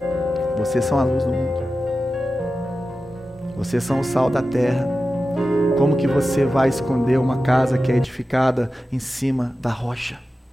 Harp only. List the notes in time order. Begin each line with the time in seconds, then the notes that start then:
Already playing: A#1 A#4 C#5 F5
0.11 D#2
0.35 A#4
0.58 D#5 F#5
0.82 F2
1.08 A4
1.32 D#5 F5
1.60 A#2
1.87 A#4
2.13 C#5
2.39 F3
2.64 F#3
2.89 F3
3.15 F#3
3.41 F3
3.66 A#4
3.89 A#2 A#3 C#4 F4
4.16 C#4
4.40 F4
4.65 F3
4.89 F#3
5.13 F3
5.36 F#3 C#4 F4 G#4
5.62 F3
5.85 C#4
6.07 D#2 D#4 F#4 A#4
6.32 C#4
6.55 D#4
6.79 A#2
7.04 C3
7.29 A#2
7.52 C3 F#4 A#4 D#5
7.78 A#2
8.00 C#4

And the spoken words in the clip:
Vocês são a luz do mundo. Vocês são o sal da terra. Como que você vai esconder uma casa que é edificada em cima da rocha,